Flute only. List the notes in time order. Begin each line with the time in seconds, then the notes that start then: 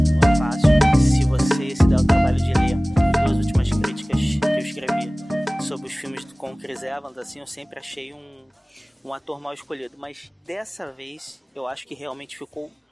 0.23 F5
0.65 D#5
0.81 G5
2.10 F5
2.56 G5
2.97 F5
3.14 F5
4.43 D#5
4.89 F5
5.30 D#5
5.47 G5
6.76 F5
7.22 G5
7.64 F5
7.81 F5
8.22 D#5
8.51 F5
8.80 D#5